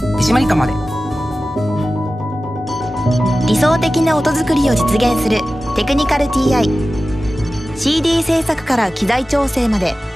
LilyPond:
<<
  \new Staff \with { instrumentName = "Felt piano" } { \time 3/4 \key gis \minor \tempo 4 = 105 << { r16 b''8 r2 r16 | r2. | r16 b''8 r2 r16 | r16 cis'''8 r2 r16 |
<gis, dis b dis' fis' gis'>2.~ | <gis, dis b dis' fis' gis'>2. | } \\ { dis''8 fis''16 b''16 fis''16 b''16 fis''16 b''16 fis''16 b''16 fis''16 b''16 | dis''16 b''16 fis''16 b''16 fis''16 b''16 fis''16 b''16 fis''16 b''16 fis''16 b''16 | dis''8 fis''16 b''16 fis''16 b''16 fis''16 b''16 fis''16 b''16 fis''16 b''16 | dis''8 fis''16 cis'''16 fis''16 cis'''16 fis''16 cis'''16 fis''16 cis'''16 fis''16 cis'''16 |
r2. | r2. | } >> }
  \new Staff \with { instrumentName = "Felt piano" } { \clef bass \time 3/4 \key gis \minor \tuplet 3/2 { gis,8 dis8 dis'8 } r2 | \tuplet 3/2 { gis,8 dis8 dis'8 } r2 | \tuplet 3/2 { b,8 fis8 dis'8 } r2 | \tuplet 3/2 { ais,8 ais8 dis'8 } r2 |
r2. | r2. | }
>>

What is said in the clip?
手締まり課まで。理想的な音作りを実現する テクニカル TI CD 制作から機材調整まで